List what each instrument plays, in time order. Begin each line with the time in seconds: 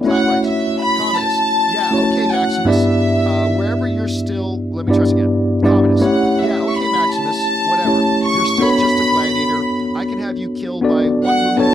0.04 tine electric piano A3 C#4 E4 F#4 C#5
0.09 violin section F#5
0.47 violin section E5
0.83 violin section B5
1.19 violin section A5
1.91 tine electric piano A3 C#4 E4 F#4 C#5
2.32 violin section F#5
2.65 tine electric piano G2 B3 D4 E4 G4 D5
2.69 violin section E5
4.87 tine electric piano G2 B3 D4 E4 G4 D5
5.62 tine electric piano G2 B3 D4 E4 G4 D5
5.99 tine electric piano A3 C#4 E4 G4 C#5, violin section F#5
6.40 violin section E5
6.69 violin section C#6
6.76 violin section B5
7.13 violin section A5
7.85 tine electric piano A3 C#4 E4 G4 C#5
8.25 violin section C#6
8.58 tine electric piano B3 D4 F#4 A4 C#5, violin section B5
10.81 tine electric piano B3 D4 F#4 A4 D5
11.25 violin section F#5
11.57 tine electric piano B3 D4 F#4 A4 C#5
11.61 violin section A5